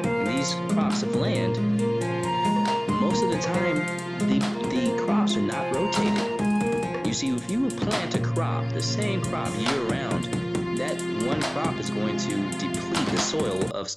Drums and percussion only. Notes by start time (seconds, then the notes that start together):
0.04 kick, closed hi-hat
0.26 closed hi-hat
0.37 closed hi-hat
0.48 closed hi-hat
0.69 closed hi-hat
0.81 kick
0.91 clap, closed hi-hat
1.13 kick, closed hi-hat
1.35 closed hi-hat
1.79 closed hi-hat
2.01 closed hi-hat
2.23 closed hi-hat
2.45 open hi-hat
2.56 cross-stick
2.66 clap
2.89 kick, closed hi-hat
3.10 kick, closed hi-hat
3.22 closed hi-hat
3.32 kick, closed hi-hat
3.44 cross-stick
3.54 kick, closed hi-hat
3.76 closed hi-hat
3.88 closed hi-hat
3.99 closed hi-hat
4.20 closed hi-hat
4.32 kick
4.42 clap, closed hi-hat
4.64 kick, closed hi-hat
4.86 closed hi-hat
5.29 closed hi-hat
5.52 closed hi-hat
5.74 closed hi-hat
5.95 clap, closed hi-hat
6.07 kick, clap
6.17 clap
6.39 kick, closed hi-hat
6.45 closed hi-hat
6.50 closed hi-hat
6.56 closed hi-hat
6.61 kick, closed hi-hat
6.66 closed hi-hat
6.72 kick, closed hi-hat
6.78 closed hi-hat
6.83 kick, closed hi-hat
6.94 cross-stick
7.05 kick, closed hi-hat
7.26 closed hi-hat
7.38 closed hi-hat
7.49 closed hi-hat
7.70 closed hi-hat
7.82 kick
7.92 clap, closed hi-hat
8.14 kick, closed hi-hat
8.36 closed hi-hat
8.80 closed hi-hat
9.02 closed hi-hat
9.24 closed hi-hat
9.45 open hi-hat
9.67 clap
9.89 kick, closed hi-hat
10.11 kick, closed hi-hat
10.23 closed hi-hat
10.33 kick, closed hi-hat
10.55 kick, closed hi-hat
10.77 closed hi-hat
10.88 closed hi-hat
10.99 closed hi-hat
11.20 closed hi-hat
11.32 kick
11.42 clap, closed hi-hat
11.64 kick, closed hi-hat
11.86 closed hi-hat
12.30 closed hi-hat
12.52 closed hi-hat
12.74 closed hi-hat
12.96 clap, closed hi-hat
13.07 kick, clap
13.18 clap
13.40 kick, closed hi-hat
13.45 closed hi-hat
13.51 closed hi-hat
13.56 closed hi-hat
13.61 kick, closed hi-hat
13.67 closed hi-hat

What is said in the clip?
and these crops of land most of the time the the crops are not rotated. You see, if you plant a crop, the same crop year round, that one crop is going to deplete the soil of